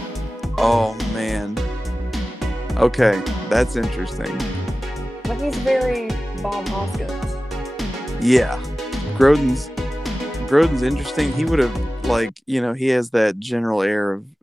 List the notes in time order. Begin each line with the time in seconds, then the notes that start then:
Already playing: B3 D#4 G#4 B4
0.15 G#1, closed hi-hat
0.43 G#1, kick, closed hi-hat
0.58 B3 D#4 G#4 B4
0.72 G#2, closed hi-hat
1.00 G#1, snare, closed hi-hat
1.28 G#1, closed hi-hat
1.57 B1 C#4 D#4 F#4 B4, kick, closed hi-hat
1.85 B1, closed hi-hat
1.99 B1
2.13 B1, snare, closed hi-hat
2.42 B1 C#4 D#4 F#4 B4, kick, closed hi-hat
2.70 B1, kick, closed hi-hat
2.98 B2, closed hi-hat
3.12 C#4 D#4 F#4 B4
3.26 B1, snare, closed hi-hat
3.55 B1, kick, open hi-hat
3.83 F#1 C#4 F#4 G#4 A#4, kick, closed hi-hat
4.11 F#1, closed hi-hat
4.26 C#4 F#4 G#4 A#4, closed hi-hat
4.40 F#1, snare, closed hi-hat
4.54 F#2
4.68 F#1, kick, closed hi-hat
4.82 C#4 F#4 G#4 A#4, closed hi-hat
4.96 F#1, closed hi-hat
5.25 F#1 C#4 F#4 G#4 A#4, kick, closed hi-hat
5.39 closed hi-hat
5.53 F#1, snare, closed hi-hat
5.67 C#4 F#4 G#4 A#4
5.81 F#1, closed hi-hat
5.95 closed hi-hat
6.10 F#1 C#4 F#4 G#4 A#4, kick, closed hi-hat
6.38 F#1, closed hi-hat
6.52 C#4 F#4 G#4 A#4, closed hi-hat
6.66 F#1, snare, closed hi-hat
6.80 F#2
6.94 F#1, kick, closed hi-hat
7.09 C#4 F#4 G#4 C#5, closed hi-hat
7.22 F#1, kick, closed hi-hat
7.51 F#1 C#4 F#4 G#4 A#4, closed hi-hat
7.65 closed hi-hat
7.79 F#1, snare, closed hi-hat
7.94 C#4 F#4 G#4 A#4
8.08 F#1, closed hi-hat
8.22 closed hi-hat
8.36 G#1 B3 D#4 G#4 B4, kick, closed hi-hat
8.64 G#1, closed hi-hat
8.78 B3 D#4 G#4 B4, closed hi-hat
8.92 G#1, snare, closed hi-hat
9.07 G#2
9.21 G#1, kick, closed hi-hat
9.35 B3 D#4 G#4 A#4, closed hi-hat
9.49 G#1, closed hi-hat
9.77 G#1 B3 D#4 G#4 B4, kick, closed hi-hat
9.92 closed hi-hat
10.06 G#1, snare, closed hi-hat
10.20 B3 D#4 G#4 B4
10.34 G#1, closed hi-hat
10.48 closed hi-hat
10.62 B1 C#4 D#4 F#4 B4, kick, closed hi-hat
10.91 B1, closed hi-hat
11.05 C#4 D#4 F#4 B4, closed hi-hat
11.19 B1, snare, closed hi-hat
11.33 B2
11.47 B1, kick, closed hi-hat
11.62 C#4 D#4 F#4 B4, closed hi-hat
11.75 B1, kick, closed hi-hat
12.04 B1 C#4 D#4 F#4 B4, closed hi-hat
12.18 closed hi-hat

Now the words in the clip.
Oh man. Okay, that's interesting. But he's very Bob Hoskins. Yeah. Grodin's Grodin's interesting. He would have like, you know, he has that general air of